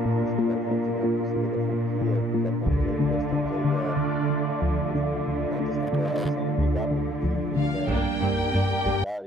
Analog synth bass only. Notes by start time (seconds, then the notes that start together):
0.06 A#2
0.38 A#3
0.71 A#3
1.04 A#3
1.36 A#2
1.69 A#3
2.02 A#2
2.34 A#3
2.67 D2
3.00 D3
3.33 D3
3.65 D3
3.97 D2
4.30 D3
4.62 D2
4.95 D3
5.27 D2
5.60 D3
5.93 D3
6.25 D3
6.58 D2
6.91 D3
7.24 D2
7.56 D3
7.89 G2
8.22 G2
8.54 G2
8.87 G2